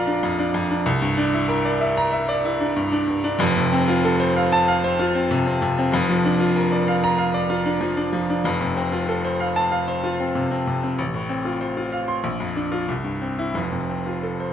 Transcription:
Already playing: A#1 F2 D4 F4 A#4 D5 F5 A#5
0.07 D4
0.23 F2
0.39 D4
0.54 F2
0.70 D4
0.86 C2
1.02 G2
1.17 D4
1.34 E4
1.48 A#4
1.65 D5
1.81 E5
1.97 A#5
2.13 E5
2.29 D5
2.45 E4
2.60 D4
2.76 G2
2.92 D4
3.08 G2
3.24 D4
3.39 F1 F2
3.57 C3
3.73 C4
3.88 F4
4.05 A4
4.20 C5
4.36 F5
4.52 A5
4.68 F5
4.84 C5
4.99 F4
5.15 C4
5.31 C3
5.47 C4
5.62 C3
5.79 C4
5.92 F1 F2
6.09 F3
6.25 D4
6.40 F4
6.56 A#4
6.72 D5
6.88 F5
7.04 A#5
7.18 F5
7.34 D5
7.50 F4
7.66 D4
7.81 F3
7.97 D4
8.13 F3
8.30 D4
8.44 F1 F2
8.61 C3
8.77 C4
8.92 F4
9.09 A4
9.25 C5
9.40 F5
9.56 A5
9.72 F5
9.88 C5
10.04 F4
10.20 C4
10.35 C3
10.51 C4
10.67 C3
10.84 C4
10.98 A1
11.14 A2
11.29 C4
11.45 F4
11.61 C5
11.77 F4
11.92 F5
12.08 C6
12.24 A#1
12.40 F2
12.56 D4
12.72 F4
12.88 C2
13.04 G2
13.22 C4
13.39 E4
13.54 F1 F2
13.72 C3
13.89 C4
14.06 F4
14.23 A4
14.40 C5

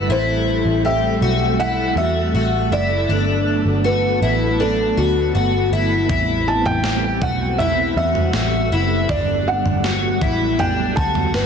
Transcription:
Already playing: A3 B4
0.09 A1 G3 C4 E4 A4 C5
0.65 A1
0.85 G4 E5
1.21 B1 F#4
1.60 E4 F#5
1.96 E2 F#4 E5
2.34 A1 F#4
2.71 F#1 E4 D5
3.09 G1 F#3 B3 D4
3.65 G1
3.84 F#4 B4
4.22 A1 E4
4.60 D4 A4
4.97 D2 F#4
5.35 G1 F#4
5.72 G1 E4
6.09 A1 G3 C4 E4, kick, floor tom
6.48 A5
6.65 A1 G5, floor tom
6.84 G4, snare
7.22 B1 F#4 F#5, kick, floor tom
7.58 E4 E5, floor tom
7.96 E2 F#4 E5
8.15 floor tom
8.33 A1 F#4, snare
8.71 F#1 E4
9.09 G1 F#3 B3 D4 D5, kick, floor tom
9.48 F#5
9.66 G1, floor tom
9.84 F#4, snare
10.21 A1 E4, kick, floor tom
10.59 D4 G5, floor tom
10.96 D2 F#4 A5, kick
11.15 floor tom
11.34 G1 F#4 B4, snare

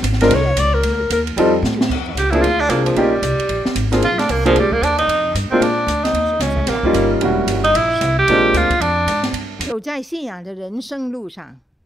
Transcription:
0.02 G#1, hi-hat pedal, ride
0.13 snare
0.21 G#3 C4 D4 F4 A#4, snare, ride
0.29 C2, ride
0.34 C#5
0.57 C#2 D5, hi-hat pedal, ride
0.74 A#4
0.83 D2, ride
1.10 D#2 A#4, hi-hat pedal, ride
1.27 ride
1.36 F2 G3 C4 D#4 F4 A4, ride
1.62 A2, snare, hi-hat pedal
1.81 snare
1.89 F2, kick, crash
2.15 C#2 G4, hi-hat pedal, ride
2.31 A#3 C4 D4 E4 F4 G#4, ride
2.42 D2 F4, ride
2.60 D4
2.69 C2 A#3 C4 D4 F4 G#4, hi-hat pedal, ride
2.86 F3, ride
2.95 A#1 G3 A#3 C#4 D#4 F4 G4, ride
3.22 C2, hi-hat pedal, ride
3.38 muted upright bass stroke, ride
3.49 A#1, ride
3.65 muted upright bass stroke, snare
3.75 G#1, hi-hat pedal, ride
3.92 A#3 C4 D4 F4 G#4, snare, ride
4.02 A#1 F4, ride
4.19 D4, snare, ride
4.29 C2 A#3, hi-hat pedal, ride
4.45 F3 A#3 C4 D4 F4 G#4, ride
4.56 D2 G3, ride
4.72 A#3, kick
4.81 D#2 D4, hi-hat pedal, ride
4.98 D#4, ride
5.07 F2, ride
5.34 G2, hi-hat pedal, ride
5.50 G#3 A#3 C4 D4 F4, muted upright bass stroke
5.60 A#2 D4, ride
5.86 D2, hi-hat pedal, ride
6.04 D#4, snare, ride
6.13 D#2, ride
6.40 C#2 C#4, snare, hi-hat pedal, ride
6.56 kick
6.67 A#1 A#3, snare, ride
6.83 G3 A#3 C#4 D#4 F4, kick
6.93 G1, hi-hat pedal, ride
7.21 E1 G3 A#3 C#4 E4 F#4, ride
7.47 G1, hi-hat pedal, ride
7.64 D#4, ride
7.74 A#1 E4, ride
8.01 C2, hi-hat pedal, ride
8.19 G4
8.28 A#1 G#3 A#3 C4 D4 F4, ride
8.53 D2 F4, hi-hat pedal, ride
8.70 muted upright bass stroke, kick, ride
8.80 F2 D4, ride
9.06 G#2, hi-hat pedal, ride
9.23 snare, ride
9.33 G2, ride
9.59 F2, hi-hat pedal, ride

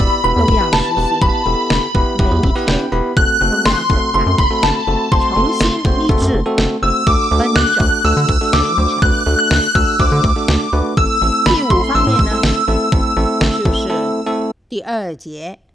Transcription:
Already playing: B5
0.00 B3 E4 G4 D5, kick
0.24 E1 B3 E4 G4 B4 B5
0.36 E2
0.48 E1, kick
0.61 B3 E4 G4 B4
0.73 E1 A5, snare
0.97 E1 B3 E4 G4 B4
1.22 E1 B3 E4 G4 B4 B5, kick
1.46 E1 B3 E4 G4 A4
1.70 E1, snare
1.95 E1 B3 E4 G4 B4, kick
2.19 E1 B3 E4 G4 B4, kick
2.31 E2
2.43 E1 E5, kick
2.56 B3 E4 G4 B4
2.68 E1 G5, snare
2.92 E1 B3 E4 G4 B4 B5
3.17 F#1 A3 C4 F#4 A4 F#6, kick
3.41 F#1 A3 C4 F#4 A4
3.65 F#1 C6, snare
3.90 F#1 A3 C4 F#4 A4, kick
4.14 F#1 A3 C4 F#4 A4 C6
4.26 F#2
4.38 F#1 B5, kick
4.51 A3 C4 F#4 A4
4.63 F#1 A5, snare
4.87 F#1 A3 C4 F#4 A4
5.12 F#1 A3 C4 F#4 C5 C6, kick
5.36 F#1 A3 C4 F#4 A4
5.60 F#1, snare
5.85 F#1 A3 C4 F#4 C5, kick
6.09 F#1 A3 C4 F#4 A4, kick
6.21 F#2
6.34 F#1
6.46 A3 C4 F#4 A4
6.58 F#1, snare
6.83 F#1 A3 C4 F#4 C5 E6
7.07 D2 A3 D4 F#4 A4 D6, kick
7.31 D2 A3 D4 F#4 A4
7.56 D2 F#6, snare
7.80 D2 A3 D4 F#4 A4, kick
8.04 D2 A3 D4 F#4 A4 E6
8.17 D3
8.29 D2, kick
8.41 A3 D4 F#4 A4
8.53 D2 D6, snare
8.78 D2 A3 D4 F#4 C5
9.02 D2 A3 D4 F#4 B4 F#6, kick
9.26 D2 A3 D4 F#4 A4
9.39 F#6
9.51 D2, snare
9.75 D2 A3 D4 F#4 A4 E6, kick
10.00 D2 A3 D4 F#4 C5 D6, kick
10.12 D3
10.24 D2, kick
10.36 A3 D4 F#4 A4
10.48 D2, snare
10.73 D2 A3 D4 F#4 B4
10.97 A1 A3 C4 E4 A4 E6, kick
11.22 A1 A3 C4 E4 A4
11.46 A1 B5, snare
11.70 A1 A3 C4 E4 A4 C6, kick
11.95 A1 A3 C4 E4 A4 E6
12.07 A2
12.19 A1, kick
12.31 A3 C4 E4 A4
12.43 A1, snare
12.68 A1 A3 C4 E4 A4
12.92 A1 A3 C4 E4 A4, kick
13.17 A1 A3 C4 E4 A4
13.41 A1, snare
13.65 A1 A3 C4 E4 A4, kick
13.90 A3 C4 E4 A4
14.26 A3 C4 E4 A4

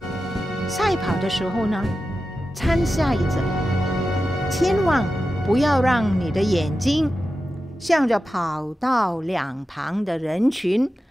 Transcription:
Already playing: F#2 C#3 F#3 F#4 A#4 C#5 F#5
0.11 F#1 F#2 F#4
0.35 F#1 F#2 C#5 F#5, concert bass drum, snare
0.59 F#1 F#2 A#4
0.83 F#1 F#2
1.07 F#1 F#2 A#5, concert bass drum, snare
1.32 F#1 F#2 C#3
1.57 F#1 F#2 F#4
1.82 F#1 F#2 C#5 A#5, concert bass drum, snare
2.09 F#1 F#2 A#4
2.36 F#1 F#2 F#4
2.63 F#1 F#2 F#3 F#4 A#4 F#5, concert bass drum, snare, crash, tam-tam
2.70 F#2 F#3
2.76 F#2 C#4
2.82 F#2 F#4
2.89 F#2 A#4
2.95 F#2 F#5
3.02 F#2
3.08 F#2
3.15 F#2
3.21 F#2
3.28 F#2
3.34 F#2
3.40 F#2
3.46 F#2
3.53 F#2
3.59 F#2
3.66 F#2
3.72 F#2
3.78 F#2
3.84 F#2
3.90 F#2
3.96 F#2
4.03 F#2
4.09 F#2
4.15 F#2
4.21 F#2
4.28 F#2
4.34 F#2
4.40 F#2
4.47 F#2
4.54 F#2
4.59 F#2
4.66 F#2
4.72 F#2
4.78 F#2
4.84 F#2
4.90 F#2
4.96 F#2
5.02 F#2
5.08 F#2
5.14 F#2
5.20 F#2
5.27 F#2
5.33 F#2
5.40 F#2
5.46 F#2
5.53 F#2
5.59 F#2
5.65 F#2
5.72 F#2
5.78 F#2
5.84 F#2
5.91 F#2
5.97 F#2
6.03 F#2
6.09 F#2
6.16 F#2
6.22 F#2
6.28 F#2
6.34 F#2
6.41 F#2
6.47 F#2
6.53 F#2
6.60 F#2
6.66 F#2
6.72 F#2
6.78 F#2
6.84 F#2
6.91 F#2
6.97 F#2
7.04 F#2
7.10 F#2
7.16 F#2
7.22 F#2

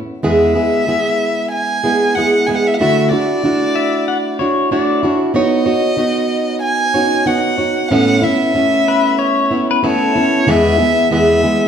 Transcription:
Already playing: A2 A3
0.23 E2 E3 G#3 B3 E4 G#4 E5
0.55 G#3 B3 E4 G#4
0.87 G#3 B3 E4 G#4
1.51 G#5
1.84 G#3 B3 E4 G#4
2.15 G#3 B3 E4 G#4 F#5
2.47 G#3 B3 E4 G#4 G#5
2.55 F#5
2.67 E5
2.74 F#5
2.80 D3 A3 D4 E4 F#4 E5
3.11 D4 E4 F#4 D5
3.44 A3 D4 E4 F#4
3.76 E5
4.08 F#5
4.39 D4 E4 F#4 C#5
4.71 A3 D4 E4 F#4 D5
5.03 D4 E4 F#4
5.07 C#5
5.34 B3 D#4 F#4 C#5 D#5
5.39 C#5
5.66 D#4 F#4 C#5
5.97 B3 D#4 F#4 C#5
6.62 G#5
6.94 B3 D#4 F#4 C#5
7.26 B3 D#4 F#4 C#5 F#5
7.58 D#4 F#4 C#5
7.90 A2 A3 B3 C#4 E4 A4 C#5 F#5
8.22 B3 C#4 E4 E5
8.55 A3 B3 C#4 E4
8.88 B4
9.19 C#5
9.51 B3 C#4 E4
9.71 B4
9.83 A3 B3 C#4 E4 A4 C#5
10.16 B3 C#4 E4
10.46 E2 E3 G#3 B3 E4 G#4 E5
10.78 G#3 B3 E4 G#4
11.11 E2 E3 G#3 B3 E4 G#4 E5
11.43 G#3 B3 E4 G#4

